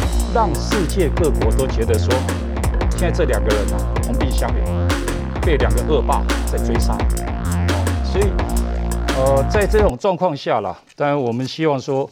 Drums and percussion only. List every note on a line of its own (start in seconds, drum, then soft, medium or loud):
0.02 kick loud
0.02 crash medium
0.13 closed hi-hat soft
0.20 closed hi-hat medium
0.55 cross-stick soft
0.55 closed hi-hat medium
0.72 snare loud
0.89 closed hi-hat medium
1.00 open hi-hat medium
1.17 kick loud
1.17 cross-stick medium
1.24 closed hi-hat medium
1.35 open hi-hat soft
1.41 kick loud
1.52 closed hi-hat soft
1.59 closed hi-hat medium
1.69 kick medium
1.82 open hi-hat soft
1.94 closed hi-hat medium
2.11 snare loud
2.29 cross-stick medium
2.29 snare medium
2.29 closed hi-hat medium
2.56 kick medium
2.64 kick loud
2.64 closed hi-hat medium
2.74 cross-stick medium
2.81 kick loud
2.91 closed hi-hat soft
2.98 closed hi-hat medium
3.33 cross-stick soft
3.33 closed hi-hat medium
3.51 snare loud
3.68 closed hi-hat medium
3.79 open hi-hat medium
3.96 kick loud
3.96 cross-stick medium
4.03 closed hi-hat medium
4.14 open hi-hat soft
4.21 kick loud
4.31 closed hi-hat soft
4.38 closed hi-hat medium
4.48 kick medium
4.66 open hi-hat soft
4.90 snare loud
5.08 cross-stick medium
5.08 snare medium
5.08 closed hi-hat medium
5.36 kick medium
5.43 kick loud
5.43 open hi-hat soft
5.53 cross-stick medium
5.60 kick loud
5.70 closed hi-hat soft
5.78 closed hi-hat medium
6.12 cross-stick soft
6.12 closed hi-hat medium
6.30 snare loud
6.47 closed hi-hat medium
6.58 open hi-hat medium
6.75 kick loud
6.75 cross-stick medium
6.82 closed hi-hat medium
6.92 open hi-hat soft
7.00 kick loud
7.10 closed hi-hat soft
7.17 closed hi-hat medium
7.27 kick medium
7.45 open hi-hat soft
7.49 closed hi-hat medium
7.49 open hi-hat soft
7.69 snare loud
7.87 cross-stick medium
7.87 snare medium
7.87 closed hi-hat medium
8.15 kick medium
8.22 kick loud
8.22 closed hi-hat medium
8.39 kick loud
8.39 cross-stick medium
8.49 closed hi-hat soft
8.57 closed hi-hat medium
8.91 cross-stick soft
8.91 closed hi-hat medium
9.09 snare loud
9.26 closed hi-hat medium
9.37 open hi-hat medium
9.54 kick loud
9.54 cross-stick medium
9.61 closed hi-hat medium
9.72 open hi-hat soft
9.79 kick loud